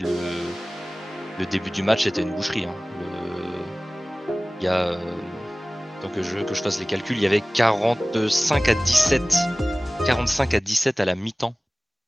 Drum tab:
CC |----------------|----------------|----------------|----------------|
HH |----------------|----------------|----------------|----------------|
SH |----------------|----------------|----------------|----------------|
CP |----------------|----------------|----------------|----------------|
SD |----------------|----------------|----------------|----------------|
BD |----------------|----------------|----------------|----------------|

CC |x---------------|
HH |x-o-x-o-x-o-x-o-|
SH |xxxxxxxxxxxxxxxx|
CP |----x-------x---|
SD |----o-------o---|
BD |o---o---o---o---|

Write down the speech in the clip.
le, le début du match était une boucherie. Hein. Le, il y a, euh, donc que je, que je fasse les calculs, il y avait 45 à 17, 45 à 17 à la mi-temps.